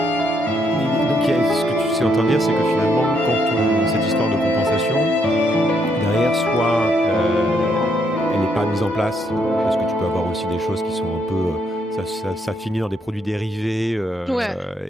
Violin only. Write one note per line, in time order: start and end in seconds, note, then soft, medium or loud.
0.00 0.48 F5 medium
0.47 1.25 E5 soft
1.24 2.03 D5 medium
2.01 3.16 A4 medium
3.17 3.59 F5 medium
3.57 4.39 E5 medium
4.39 5.26 E5 medium
5.24 5.71 D5 medium
5.69 6.16 B4 medium
6.15 7.12 D5 medium
7.12 8.18 C5 medium
8.17 9.30 B4 soft
9.30 12.45 A4 soft